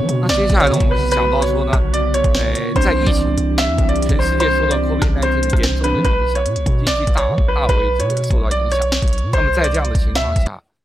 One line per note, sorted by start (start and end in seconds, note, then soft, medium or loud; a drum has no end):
0.00 2.73 C#3 medium
0.00 2.71 D3 medium
0.00 2.72 B3 medium
0.00 2.73 B3 medium
0.00 2.73 F#4 medium
0.00 0.26 C#5 medium
0.09 0.31 B2 loud
0.09 closed hi-hat medium
0.29 0.49 A1 loud
0.29 0.58 D5 medium
0.29 snare loud
0.50 0.72 B1 loud
0.50 kick medium
0.50 closed hi-hat medium
0.60 0.89 C#5 medium
0.60 closed hi-hat soft
0.67 0.80 F#3 loud
0.67 closed hi-hat medium
0.74 closed hi-hat medium
0.80 1.69 B1 loud
0.80 kick loud
0.80 closed hi-hat medium
0.91 1.10 B4 medium
1.11 1.41 B4 loud
1.11 closed hi-hat medium
1.42 1.91 C#5 medium
1.42 closed hi-hat medium
1.73 2.22 B1 loud
1.73 kick loud
1.73 cross-stick loud
1.73 closed hi-hat medium
1.93 2.12 D5 medium
1.93 closed hi-hat medium
2.14 2.72 C#5 medium
2.14 closed hi-hat medium
2.24 2.54 B1 loud
2.24 kick loud
2.24 closed hi-hat medium
2.35 snare loud
2.55 closed hi-hat medium
2.74 3.05 C2 loud
2.74 5.79 E3 medium
2.74 5.80 C4 medium
2.74 6.01 C4 medium
2.74 5.81 D4 medium
2.74 6.01 E4 medium
2.74 6.01 G4 medium
2.74 3.05 C5 loud
2.74 kick loud
2.74 closed hi-hat medium
3.07 3.36 C2 loud
3.07 3.55 D5 medium
3.07 kick medium
3.07 closed hi-hat medium
3.37 3.70 C2 loud
3.37 closed hi-hat medium
3.58 3.87 E5 medium
3.58 snare loud
3.68 3.78 E2 loud
3.78 4.01 C2 loud
3.78 kick loud
3.78 closed hi-hat medium
3.89 4.18 D5 medium
3.89 closed hi-hat soft
3.96 4.09 B1 loud
3.96 closed hi-hat medium
4.02 closed hi-hat medium
4.09 4.98 C2 loud
4.09 kick medium
4.09 closed hi-hat medium
4.19 4.38 C5 medium
4.40 4.69 C5 loud
4.40 closed hi-hat medium
4.71 5.19 D5 medium
4.71 closed hi-hat medium
5.02 5.51 C2 loud
5.02 kick loud
5.02 cross-stick loud
5.02 snare medium
5.02 closed hi-hat medium
5.22 5.81 C5 medium
5.22 closed hi-hat medium
5.43 closed hi-hat medium
5.50 5.96 C2 loud
5.50 kick medium
5.50 cross-stick medium
5.50 closed hi-hat medium
5.57 closed hi-hat soft
5.63 snare loud
5.83 6.04 E3 medium
5.83 6.05 C4 soft
5.83 6.05 D4 medium
5.83 6.03 B4 medium
5.83 closed hi-hat medium
5.94 6.04 G3 loud
6.04 6.47 B1 loud
6.04 6.33 B4 loud
6.04 kick loud
6.04 closed hi-hat medium
6.35 6.84 C#5 medium
6.35 closed hi-hat medium
6.46 6.57 B2 loud
6.46 closed hi-hat medium
6.56 6.66 B1 loud
6.56 closed hi-hat soft
6.66 6.88 B2 loud
6.66 kick medium
6.66 closed hi-hat medium
6.87 7.06 A1 medium
6.87 7.16 D5 medium
6.87 snare loud
6.87 closed hi-hat medium
7.07 7.29 B1 loud
7.07 kick medium
7.07 closed hi-hat medium
7.17 7.46 C#5 medium
7.17 closed hi-hat medium
7.28 7.38 F#3 loud
7.38 7.68 B1 loud
7.38 kick medium
7.48 7.67 B4 medium
7.69 8.01 B1 loud
7.69 7.98 B4 loud
7.69 kick loud
7.69 closed hi-hat medium
8.00 8.29 B2 loud
8.00 8.48 C#5 medium
8.00 closed hi-hat medium
8.10 closed hi-hat medium
8.17 closed hi-hat medium
8.24 closed hi-hat soft
8.31 9.00 B1 loud
8.31 kick medium
8.31 closed hi-hat medium
8.51 8.70 D5 medium
8.51 closed hi-hat medium
8.72 9.30 C#5 medium
8.72 closed hi-hat medium
8.82 closed hi-hat medium
8.92 snare loud
9.02 9.24 B1 loud
9.02 kick medium
9.02 closed hi-hat medium
9.08 closed hi-hat medium
9.13 closed hi-hat medium
9.18 closed hi-hat soft
9.23 9.33 B2 loud
9.33 9.92 C2 loud
9.33 9.62 C5 loud
9.33 kick loud
9.33 closed hi-hat medium
9.64 10.12 D5 medium
9.64 closed hi-hat medium
9.74 closed hi-hat medium
9.85 closed hi-hat soft
9.95 10.27 C2 loud
9.95 kick medium
9.95 closed hi-hat medium
10.15 10.45 E5 medium
10.15 snare loud
10.15 closed hi-hat medium
10.26 10.36 E2 loud
10.36 10.47 C2 loud
10.36 kick medium
10.36 closed hi-hat medium